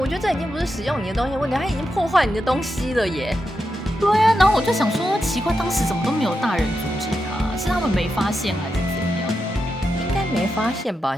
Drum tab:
CC |----------------|----------------|x-x-x-x-x-x-x-x-|x-x-x-x-x-x-x-x-|
SD |------------o---|----o---oooooooo|----o-o--o--o---|----o----o--o---|
T2 |------o-----oo--|----------------|----------------|----------------|
FT |o-o--o--o--o-o--|o-o--o----------|----------------|----------------|
BD |o---o---o---o---|o---o---o---o---|o-----o-o-o-----|o-----o-o-o-----|

CC |x-x-x-x-x-x-x-x-|
SD |----o-o--o--o---|
T2 |----------------|
FT |----------------|
BD |o-----o-o-o-----|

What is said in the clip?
我觉得这已经不是使用你的东西的问题，它已经破坏你的东西了耶。对啊，然后我就想说，奇怪，当时怎么都没有大人阻止他？是他们没发现还是怎样？应该没发现吧？